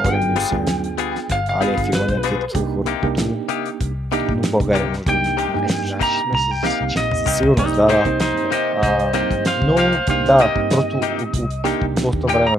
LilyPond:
<<
  \new Staff \with { instrumentName = "Lead electric guitar" } { \time 4/4 \key c \minor \tempo 4 = 96 g''2 f''16 f''8. b'4 | r1 | g''4. bes''8 bes''16 g''16 f''8 ees''4 | <ees' c''>8 <ees' c''>8 <ees' c''>8 <c'' ees''>8 <c'' ees''>8 <c'' ees''>8 <c'' f''>8 <c'' f''>8 |
<c'' f''>8 ees''2 r4 g''16 bes''16 | }
  \new Staff \with { instrumentName = "Reed electric piano" } { \time 4/4 \key c \minor <b d' f' aes'>8 r16 <b d' f' aes'>4. r16 <b d' f' aes'>4~ <b d' f' aes'>16 r16 | <bes d' ees' g'>8 r16 <bes d' ees' g'>4. r16 <bes d' ees' g'>4~ <bes d' ees' g'>16 r16 | <bes d' ees' g'>8 r16 <bes d' ees' g'>4. r16 <bes c' ees' g'>4~ <bes c' ees' g'>16 r16 | <bes ees' g' d''>8 r16 <bes c' ees' g'>4. r16 <bes c' ees' g'>4~ <bes c' ees' g'>16 r16 |
<bes d' ees' g'>8 r16 <bes c' ees' g'>4. r16 <bes d' ees' g'>4~ <bes d' ees' g'>16 r16 | }
  \new Staff \with { instrumentName = "Clean electric guitar" } { \time 4/4 \key c \minor r8 <g b f' aes'>8 r8 <g b f' aes'>8 r8 <g b f' aes'>8 r8 <g b f' aes'>8 | r8 <c bes ees' g'>8 r8 <c bes ees' g'>8 r8 <c bes ees' g'>8 r8 <c bes ees' g'>8 | r8 <c bes ees' g'>8 r8 <c bes ees' g'>8 r8 <c bes ees' g'>8 r8 <c bes ees' g'>8 | r8 <c bes ees' g'>8 r8 <c bes ees' g'>8 r8 <c bes ees' g'>8 r8 <c bes ees' g'>8 |
r8 <c bes ees' g'>8 r8 <c bes ees' g'>8 r8 <c bes ees' g'>8 r8 <c bes ees' g'>8 | }
  \new Staff \with { instrumentName = "Fingered electric bass" } { \clef bass \time 4/4 \key c \minor g,,8. d,4~ d,16 g,,8. g,,8 b,,8. | c,8. c,8 r8. c,8. g,8 c,8. | c,8. g,4~ g,16 c,8. c,16 bes,,8 c,8 | c,8. c,8 r8. c,8. g,8 c,8. |
c,8. g,4~ g,16 c,8. c,8 ees,8. | }
  \new DrumStaff \with { instrumentName = "Drums" } \drummode { \time 4/4 <hh bd>16 hh16 hh16 bd16 <hh sn>16 hh16 hh16 sn16 <hh bd>16 hh16 hh16 <hh bd>16 <hh sn>16 <hh bd>16 hh8 | <hh bd>8 hh16 bd16 <hh sn>8 hh16 hh16 <hh bd>8 hh16 bd16 <hh sn>16 <hh bd>16 hh16 sn16 | <hh bd>16 <hh sn>16 hh8 <hh sn>16 hh16 <hh bd>8 tommh8 sn8 sn16 toml16 tomfh16 tomfh16 | <hh bd>16 hh16 hh16 <hh bd>16 <hh sn>16 hh16 hh8 <hh bd>16 hh16 hh16 <hh bd>16 <hh sn>16 bd16 hh16 hh16 |
<hh bd>16 sn16 hh16 bd16 <hh sn>8 hh16 hh16 <hh bd>16 hh16 <hh sn>16 bd16 <hh sn>16 bd16 hh8 | }
>>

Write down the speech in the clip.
Орен Нюсен, Ален Фила, някакви такива хора, които трудно в България може да ги, да ги Е, чуеш. значи сме се засичали. Със сигурност, да, да. Да. А, но да, просто от, от доста време